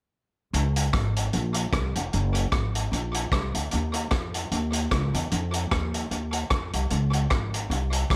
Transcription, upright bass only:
0.53 C#2
0.94 G#1
1.33 A#1
1.73 C2
1.96 F1
2.14 F#1
2.53 G#1
2.92 A#1
3.32 C2
3.54 D2
3.73 D#2
4.11 F2
4.52 D#2
4.91 C#2
5.14 E2
5.32 F2
5.72 D#2
6.11 D#2
6.51 F2
6.74 C2
6.91 C#2
7.31 G#1
7.70 C2
8.10 C#2

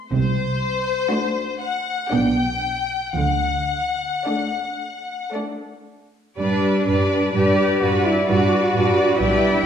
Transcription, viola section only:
1.10 A3 D4
2.11 B3 D4
4.27 A3 D4
5.34 A3 D4
6.38 G3 D4
6.88 G3 D4
7.35 G3 D4
7.82 G3 D4
8.28 G3 D4
8.75 G3 D4
9.20 G3 D4

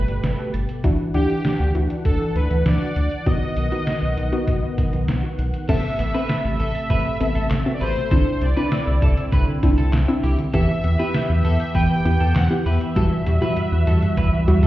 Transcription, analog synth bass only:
0.08 G1
0.23 G1
0.54 G1
0.84 D2
1.14 D2
1.60 D2
1.75 D2
2.05 D2
2.35 D2
2.51 D2
2.66 D2
2.96 D2
3.26 B1
3.57 B1
4.02 B1
4.17 B1
4.48 B1
4.78 B1
4.93 B1
5.08 B1
5.38 B1
5.69 A1
5.99 A1
6.45 A1
6.60 A1
6.90 A1
7.20 A1
7.36 A1
7.51 A1
7.81 A1
8.11 C2
8.41 C2
8.87 C2
9.02 C2
9.32 C2
9.63 C2
9.78 C2
9.93 C2
10.23 C2
10.54 E2
10.84 E2
11.29 E2
11.45 E2
11.75 E2
12.05 E2
12.20 E2
12.36 E2
12.66 E2
12.96 E2
13.26 E2
13.72 E2
13.87 E2
14.17 E2
14.48 E2
14.63 E2

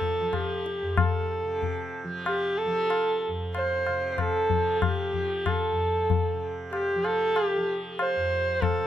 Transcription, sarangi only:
Already playing: A4
0.36 G4
0.99 A4
2.25 G4
2.57 A4
3.55 C5
4.11 C5
4.19 A4
4.75 A4
4.83 G4
5.47 A4
6.72 G4
7.04 A4
7.46 G4
8.00 C5
8.61 A4

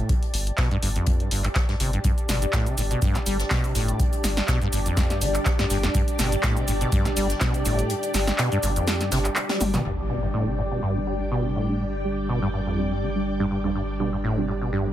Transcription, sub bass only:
0.34 G1
0.83 G1
1.31 G1
1.80 G1
2.29 G1
2.78 G1
3.27 G1
3.75 G1
4.24 G1
4.73 G1
5.22 G1
5.70 G1
6.19 G1
6.68 G1
7.17 G1
7.66 G1
8.14 G1
8.63 G1
9.12 G1
9.61 G1
9.85 G1

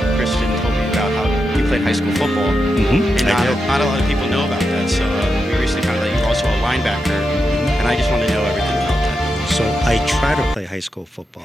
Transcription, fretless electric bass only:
0.02 D2
0.32 D2
0.63 D2
0.92 D2
1.24 D#2
1.54 F2
1.84 F2
2.15 F2
2.46 F2
2.77 F2
3.08 F2
3.37 F2
3.68 D#2
3.99 F2
4.30 F2
4.60 F2
4.91 F2
5.22 F2
5.52 F2
5.83 F2
6.13 C2
6.44 D2
6.75 D2
7.05 D2
7.36 D2
7.67 D2
7.98 D2
8.27 D2
8.58 C2
8.89 D2
9.19 D2
9.49 D2
9.80 D2
10.11 D2
10.42 D2

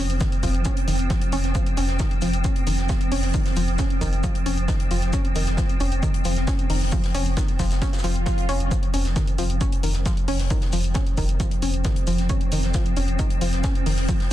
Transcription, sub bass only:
0.10 F1
0.43 F1
0.55 F1
0.88 F1
0.99 F1
1.33 F1
1.44 F1
1.77 F1
1.89 F1
2.22 F1
2.34 F1
2.67 F1
2.78 F1
3.12 F1
3.23 F1
3.56 F1
3.68 F1
4.01 F1
4.13 F1
4.46 F1
4.58 F1
4.91 F1
5.02 F1
5.35 F1
5.47 F1
5.80 F1
5.92 F1
6.25 F1
6.37 F1
6.70 F1
6.81 F1
7.15 F1
7.26 F1
7.59 F1
7.71 F1
8.04 F1
8.16 F1
8.49 F1
8.60 F1
8.94 F1
9.05 F1
9.39 F1
9.50 F1
9.83 F1
9.95 F1
10.28 F1
10.40 F1
10.73 F1
10.84 F1
11.18 F1
11.29 F1
11.62 F1
11.74 F1
12.07 F1
12.19 F1
12.52 F1
12.63 F1
12.97 F1
13.08 F1
13.41 F1
13.53 F1
13.86 F1
13.98 F1

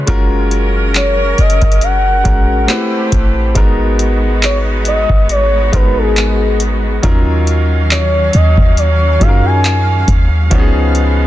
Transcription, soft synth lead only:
0.96 C#5
1.40 D#5
1.83 F#5
4.44 C#5
4.88 D#5
5.31 C#5
5.74 B4
5.98 G#4
7.92 C#5
8.35 D#5
8.78 C#5
9.22 F5
9.45 G#5

